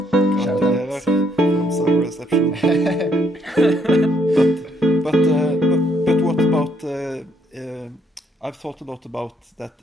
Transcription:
0.13 G3 B3 D4 B4
0.62 G3 B3 D4 B4
1.07 G3 B3 D4 B4
1.38 F3 D4 E4 A4
1.87 F3 D4 E4 A4
2.32 F3 D4 E4 A4
2.63 F3 D4 E4 A4
3.12 F3 D4 E4 A4
3.57 F3 D4 E4 A4
3.88 E3 A3 C4 A4
4.37 E3 A3 C4 A4
4.82 E3 A3 C4 A4
5.13 E3 A3 C4 A4
5.62 E3 A3 C4 A4
6.07 E3 A3 C4 A4
6.38 E3 A3 C4 A4

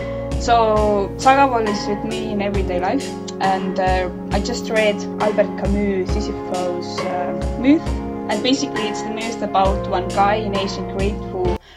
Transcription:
Already playing: A#1 A#2 F3 A#3 C#4 F4 A#4 C#5
0.31 A#3 C#4 F4, kick, closed hi-hat
0.76 D#3 F3 C#4 A#4, kick, closed hi-hat
1.20 F3 A#3 C#4 F4 C5, closed hi-hat
1.65 C#3 A#3 C#4 G#4 A#4, cross-stick, closed hi-hat
2.10 F#4, closed hi-hat
2.53 G#2 C#3 F#3 C#4 D#4 G#4, kick, closed hi-hat
3.00 closed hi-hat
3.42 F#3 C#4 D#4 G#4, cross-stick, closed hi-hat
3.86 F#3 C#4 D#4 G#4, kick, closed hi-hat
4.31 F#3 C#4 G#4, kick, closed hi-hat
4.75 F#3 C#4 D#4 G#4, closed hi-hat
5.19 F#3 C#4 D#4 F4 G#4, cross-stick, closed hi-hat
5.27 F#4
5.65 kick, closed hi-hat
6.08 G#2 C#3 F3 G#3 C#4 F4 G#4, kick, closed hi-hat
6.54 closed hi-hat
6.96 F3 G#3 C#4 F4 G#4 C#5, cross-stick, closed hi-hat
7.40 F3 G#3 C#4 F4, kick, closed hi-hat
7.86 F3 C#4 A#4, kick, closed hi-hat
8.30 F3 G#3 C#4 F4 G#4, closed hi-hat
8.75 F3 G#3 C#4 F4 G#4, cross-stick, closed hi-hat
9.21 closed hi-hat
9.64 A#1 A#2 F#3 A#3 C#4 F4 A#4 C5, kick, closed hi-hat
10.09 closed hi-hat
10.54 F#3 A#3 C#4 F4 A#4, cross-stick, closed hi-hat
10.99 A#3 C#4 F4, kick, closed hi-hat
11.44 F2 C3 D#3 F3 A3 D#4 F4 A4, kick, snare

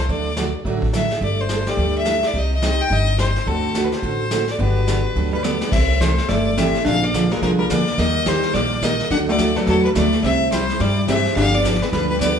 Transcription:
0.09 D2 D3 F#3 A3 D4 F#4 D5, brush sweep, kick
0.36 D3 F#3 A3 D4 F#4, snare, hi-hat pedal
0.65 A1 D3 F#3 A3 D4 F#4, brush sweep, kick
0.82 kick
0.93 D3 F#3 A3 D4 F#4 E5, snare, hi-hat pedal
1.10 snare
1.21 G1 G3 A3 D4 A4 D5, brush sweep, kick
1.41 C5
1.49 G3 A3 D4 A4, snare, hi-hat pedal
1.66 G3 A3 D4 G4 D5, snare
1.77 D2 G3 A3 D4 A4, brush sweep, kick
1.98 E5
2.05 G3 A3 D4 A4, snare, hi-hat pedal
2.23 D5, snare
2.34 C2 C3 G3 C4 D#4 G4, brush sweep, kick
2.38 D#5
2.54 D#5
2.62 C3 G3 C4 D#4 G4, snare, hi-hat pedal
2.81 G5
2.90 G1 C3 G3 C4 D#4 G4 D#5, brush sweep, kick
3.18 C3 G3 C4 D#4 G4 C5, snare, hi-hat pedal
3.36 snare
3.46 D2 D3 A3 C4 D4 F#4 A4, brush sweep, kick
3.75 D3 A3 C4 F#4 A4, snare, hi-hat pedal
3.84 B4
3.92 C5, snare
4.03 A1 D3 A3 C4 F#4 A4, brush sweep, kick
4.31 D3 A3 C4 F#4 A4, snare, hi-hat pedal
4.48 D5, snare
4.58 G1 D3 F#3 G3 B3 D4 F#4 G4 B4, brush sweep, kick
4.87 D3 F#3 B3 D4 G4, snare, hi-hat pedal
5.16 D2 D3 F#3 B3 D4 G4, brush sweep, kick
5.33 G3 B4
5.43 D3 F#3 B3 D4 G4 D5, snare, hi-hat pedal
5.61 snare
5.72 C2 C3 E3 G3 C4 E4 A4 E5, brush sweep, kick, snare, crash
6.00 C3 E3 G3 A3 C4 E4 A4 C5, kick, snare, hi-hat pedal
6.18 snare
6.28 G1 C3 E3 G3 A3 C4 E4 A4 D5, brush sweep, kick, snare
6.57 C3 E3 G3 A3 C4 E4 G4 A4 E5, kick, snare, hi-hat pedal
6.75 snare
6.86 A#1 D3 F3 A#3 D4 G#4 F5, brush sweep, kick, snare
7.02 A#3 D5
7.14 D3 F3 A#3 D4 G#4, kick, snare, hi-hat pedal
7.31 G3 G#3 A#3 D4 F4 G#4 A#4, snare
7.42 C2 D3 F3 A#3 D4 G#4 A#4, brush sweep, kick, snare
7.59 G3 A#4
7.70 D2 D3 F3 A#3 D4 G#4 D5, kick, snare, hi-hat pedal
7.87 snare
7.98 D#2 D#3 G3 A#3 D#4 G4 D#5, brush sweep, kick, snare
8.26 D#3 G3 A#3 D#4 G4 A#4 C5, kick, snare, hi-hat pedal
8.43 snare
8.54 A#1 D#3 G3 A#3 D#4 G4 D5, brush sweep, kick, snare
8.82 D#3 G3 A#3 D#4 G4 D#5, kick, snare, hi-hat pedal
8.99 snare
9.10 D2 D3 F#3 A3 D4 F#4 F#5, brush sweep, kick, snare
9.28 F#3 A3 D4 F#4 A4 D5
9.38 D3 F#3 A3 D4 F#4, kick, snare, hi-hat pedal
9.56 F#3 A3 D4 F#4 A4 B4, snare
9.67 E2 D3 F#3 A3 D4 F#4 A4, brush sweep, kick, snare
9.84 G3 B4
9.95 D2 D3 F#3 A3 D4 F#4 D5, kick, snare, hi-hat pedal
10.12 snare
10.23 C2 C3 G3 C4 E4 G4 E5, brush sweep, kick, snare
10.52 C3 G3 C4 E4 G4 C5, kick, snare, hi-hat pedal
10.69 snare
10.80 G2 C3 G3 C4 E4 G4 D5, brush sweep, kick, snare
11.08 C3 E3 G3 C4 E4 G4 E5, kick, snare, hi-hat pedal
11.25 snare
11.36 G1 D3 F3 G3 B3 D4 F4 G4 F5, brush sweep, kick, snare
11.54 B3 D5
11.64 D3 F3 B3 D4 G4, kick, snare, hi-hat pedal
11.74 snare
11.82 G3 B4, snare
11.92 D2 D3 F3 G3 B3 D4 G4 B4, brush sweep, kick, snare
12.09 G3 B4
12.20 D3 F3 B3 D4 G4 D5, kick, snare, hi-hat pedal

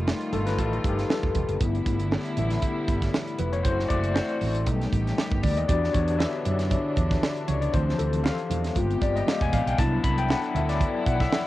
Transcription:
Already playing: F1 D#3 G3 A3 D#4 F4
0.07 snare, high conga
0.21 closed hi-hat
0.33 G1 A4, closed hi-hat, low conga
0.46 B4, snare, closed hi-hat
0.58 A1 A4, kick, closed hi-hat, muted conga
0.73 closed hi-hat
0.84 G1 G4, kick, closed hi-hat, muted conga
0.99 snare, closed hi-hat
1.10 A4, snare, high conga
1.23 F1, kick
1.35 F1, kick, closed hi-hat, high conga
1.49 F#1, closed hi-hat
1.60 G1 D3 G3 A3 B3 E4, kick, closed hi-hat, muted conga
1.75 closed hi-hat
1.86 G1, kick, closed hi-hat
2.00 closed hi-hat
2.11 snare, high conga
2.25 closed hi-hat
2.37 A1 A3 B3 E4, closed hi-hat, low conga
2.51 snare, closed hi-hat
2.62 kick, closed hi-hat, muted conga
2.88 G1, kick, closed hi-hat, muted conga
3.02 kick, snare, closed hi-hat
3.14 snare, high conga
3.28 closed hi-hat
3.39 F1 B4, closed hi-hat, high conga
3.53 C#5, closed hi-hat
3.63 F#1 E3 A3 C4 E4 F#4 C5, kick, closed hi-hat, muted conga
3.79 snare
3.89 F#1 D5, kick, closed hi-hat
4.04 closed hi-hat
4.14 C5, snare, high conga
4.29 closed hi-hat
4.41 A1, open hi-hat, low conga
4.55 closed hi-hat
4.66 B1 D#3 G3 A3 B3 D#4 G4, kick, closed hi-hat, muted conga
4.81 snare, closed hi-hat
4.92 A1, kick, closed hi-hat, muted conga
5.07 snare, closed hi-hat
5.18 snare, high conga
5.32 G1, kick
5.43 D2 D5, kick, open hi-hat, high conga
5.57 D#2 D#5, closed hi-hat
5.68 E2 D3 E3 D4 F#4 G4 D5, kick, closed hi-hat, muted conga
5.84 snare
5.93 E2 C#5, kick, closed hi-hat, muted conga
6.08 closed hi-hat
6.19 E5, snare, high conga
6.45 F#2, closed hi-hat, low conga
6.59 snare, closed hi-hat
6.70 kick, closed hi-hat, muted conga
6.96 E2, kick, closed hi-hat, muted conga
7.11 kick, snare, closed hi-hat
7.22 snare, high conga
7.37 closed hi-hat
7.48 C#2 C#5, closed hi-hat, high conga
7.61 D5, closed hi-hat
7.73 D2 C3 E3 F3 C4 C5, kick, closed hi-hat, muted conga
7.89 snare
7.98 D2 A4, closed hi-hat, muted conga
8.13 closed hi-hat
8.24 F5, snare, high conga
8.39 closed hi-hat
8.50 E2, closed hi-hat, low conga
8.64 snare, closed hi-hat
8.75 G1 G#3 B3 F4 G4, kick, closed hi-hat, muted conga
8.91 closed hi-hat
9.01 G1 D5, kick, closed hi-hat, muted conga
9.16 D#5, closed hi-hat
9.27 F5, snare, high conga
9.41 F1 G#5, kick, closed hi-hat
9.53 A#1 F5, kick, closed hi-hat, high conga
9.66 B1 G5, closed hi-hat
9.78 C2 D3 F#3 B3 D4 E4 A5, kick, closed hi-hat, muted conga
10.04 C2 B5, kick, closed hi-hat
10.18 G5, closed hi-hat
10.29 F#5, snare, high conga
10.44 closed hi-hat
10.55 D2 E5, closed hi-hat, low conga
10.69 D5, snare, closed hi-hat
10.80 kick, closed hi-hat, muted conga
11.06 B1 F#5, kick, closed hi-hat, muted conga
11.20 E5, kick, snare, closed hi-hat
11.32 snare, high conga

